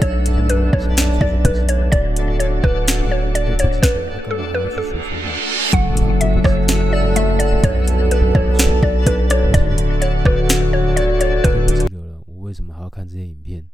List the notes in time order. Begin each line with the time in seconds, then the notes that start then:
0.01 B1 A3 B3 D4 A4 C#5, kick, closed hi-hat
0.26 closed hi-hat
0.49 B4, closed hi-hat
0.73 B1 C#5, kick
0.97 snare, closed hi-hat
1.21 B1 D5, kick
1.45 B1 B4, kick, closed hi-hat
1.69 C#5, closed hi-hat
1.92 D1 D3 A3 D4 F#4 D5, kick, closed hi-hat
2.16 closed hi-hat
2.40 C#5, closed hi-hat
2.64 D1 B4, kick
2.88 snare, closed hi-hat
3.11 C#5
3.35 D5, closed hi-hat
3.59 C#5, closed hi-hat
3.83 B4, kick, snare
4.31 A4
4.54 B4
4.78 A4, reverse cymbal
5.73 F#1 F#3 A3 C#4 E4 F#4 A4 E5 F#5, kick, closed hi-hat, impact
5.97 closed hi-hat
6.21 E5, closed hi-hat
6.44 F#1 C#5, kick, cross-stick
6.68 snare, closed hi-hat
6.93 D5
7.16 A3 E5, closed hi-hat
7.39 D5 F#5, closed hi-hat
7.63 B1 B3 D4 F#4 A4 C#5, kick, closed hi-hat
7.88 closed hi-hat
8.11 B4, closed hi-hat
8.35 B1 C#5, kick
8.59 snare, closed hi-hat
8.83 B1 D5, kick
9.06 B1 D4 B4, kick, closed hi-hat
9.30 C#5 D5, cross-stick, closed hi-hat
9.54 D1 D3 A3 F#4 D5, kick, closed hi-hat
9.78 closed hi-hat
10.02 C#5, closed hi-hat
10.25 D1 B4, kick, cross-stick
10.49 snare, closed hi-hat
10.73 C#5
10.96 C#5 D5, closed hi-hat
11.21 C#5 D5, closed hi-hat
11.44 D1 D3 B4, kick, closed hi-hat
11.68 closed hi-hat
11.80 closed hi-hat